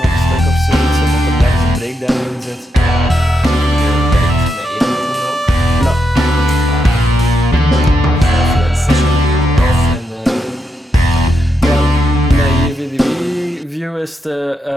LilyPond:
<<
  \new Staff \with { instrumentName = "Harmonica" } { \time 4/4 \key d \mixolydian \tempo 4 = 88 a''8 g''2 r4. | r8 e''8 d''4 d''16 e''8 d''4~ d''16~ | d''8 b'2 r4. | r1 |
r1 | }
  \new Staff \with { instrumentName = "Overdriven electric guitar" } { \clef bass \time 4/4 \key d \mixolydian e,8 e,8 d4 e,8 r4. | e,8 e,8 d4 e,8 r4. | e,8 e,8 d4 ais,4 d4 | e,8 e,8 d4 e,8 r4. |
e,8 e,8 d4 e,8 r4. | }
  \new Staff \with { instrumentName = "Fingered electric bass" } { \clef bass \time 4/4 \key d \mixolydian e,,8 e,,8 d,4 e,,8 r4. | e,,8 e,,8 d,4 e,,8 r4. | e,,8 e,,8 d,4 ais,,4 d,4 | e,,8 e,,8 d,4 e,,8 r4. |
e,,8 e,,8 d,4 e,,8 r4. | }
  \new DrumStaff \with { instrumentName = "Drums" } \drummode { \time 4/4 <hho bd>8 hho8 <hho sn>8 hho8 <hho bd>8 hho8 <hho sn>8 hho8 | <cymc bd>8 hho8 <hho sn>8 hho8 <hho bd>8 hho8 <hho sn>8 hho8 | <hho bd>8 hho8 <hho sn>8 hho8 <hho bd>8 hho8 tommh16 sn16 bd16 tomfh16 | <cymc bd>4 <hho sn>4 <hho bd>4 <hho sn>4 |
<hho bd>4 <hho sn>4 <hho bd>4 <hho sn>4 | }
>>